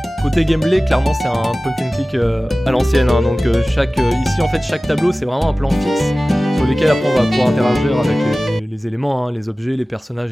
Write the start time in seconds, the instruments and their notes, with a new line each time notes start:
0.04 steel-string acoustic guitar F5
0.18 upright bass G1, steel-string acoustic guitar F#5
0.33 steel-string acoustic guitar E5
0.48 steel-string acoustic guitar C5
0.62 steel-string acoustic guitar D5
0.75 upright bass C2, steel-string acoustic guitar E5
0.91 steel-string acoustic guitar G5
1.06 steel-string acoustic guitar A5
1.20 steel-string acoustic guitar F#5
1.34 upright bass G1, steel-string acoustic guitar G5
1.44 steel-string acoustic guitar A5
1.54 steel-string acoustic guitar G5
1.64 steel-string acoustic guitar F#5
1.78 steel-string acoustic guitar E5
1.92 upright bass G1, steel-string acoustic guitar D5
2.21 upright bass A1
2.50 upright bass B1, steel-string acoustic guitar B4
2.66 steel-string acoustic guitar D4
2.80 upright bass C2, steel-string acoustic guitar G4
2.95 steel-string acoustic guitar B4
3.09 upright bass D2, steel-string acoustic guitar A4
3.24 steel-string acoustic guitar C5
3.37 upright bass C2, steel-string acoustic guitar E5
3.54 steel-string acoustic guitar C#5
3.67 upright bass B1, steel-string acoustic guitar D5
3.96 upright bass A1, steel-string acoustic guitar A5
4.11 steel-string acoustic guitar F#5
4.26 upright bass G1, steel-string acoustic guitar G5
4.40 steel-string acoustic guitar F#5
4.55 steel-string acoustic guitar E5
4.69 steel-string acoustic guitar D#5
4.83 upright bass D2, steel-string acoustic guitar D5
4.98 steel-string acoustic guitar G5
5.41 upright bass G1, steel-string acoustic guitar G2
5.70 steel-string acoustic guitar G3 B3 D4 G4
5.85 steel-string acoustic guitar D4 G4, fiddle A#4
5.99 upright bass D2, steel-string acoustic guitar D3, fiddle B4
6.16 fiddle D4
6.29 steel-string acoustic guitar G3 B3 D4 G4, fiddle G4
6.44 fiddle B4
6.57 upright bass D2, steel-string acoustic guitar D3, fiddle A4
6.74 fiddle C5
6.86 steel-string acoustic guitar D3 A3 D4 F#4, fiddle E5
7.02 steel-string acoustic guitar D4 F#4, fiddle C5
7.16 upright bass A1, steel-string acoustic guitar A2, fiddle D5
7.31 fiddle F#4
7.45 steel-string acoustic guitar D3 A3 D4 F#4
7.60 steel-string acoustic guitar D4 F#4, fiddle G#4
7.74 upright bass D2, steel-string acoustic guitar D3, fiddle A4
7.90 fiddle A#4
8.03 steel-string acoustic guitar D3 A3 D4 F#4, fiddle B4
8.19 fiddle C5
8.32 upright bass A1, steel-string acoustic guitar A2, fiddle D5
8.47 fiddle B4